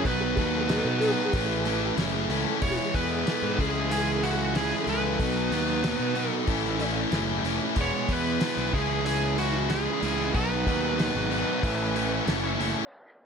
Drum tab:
HH |o-o-o-o-o-o-o-o-|o-o-o-o-o-o-o-o-|o-o-o-o-o-o-o-o-|o-o-o-o-o-o-o-o-|
SD |----o-------o---|----o-------o---|----o----o--o---|----o-------o---|
BD |o-o-----o-------|o-o---o---------|o-------o-------|o-o---o---------|

HH |o-o-o-o-o-o-o-o-|
SD |----o-------o---|
BD |o-o-----o-------|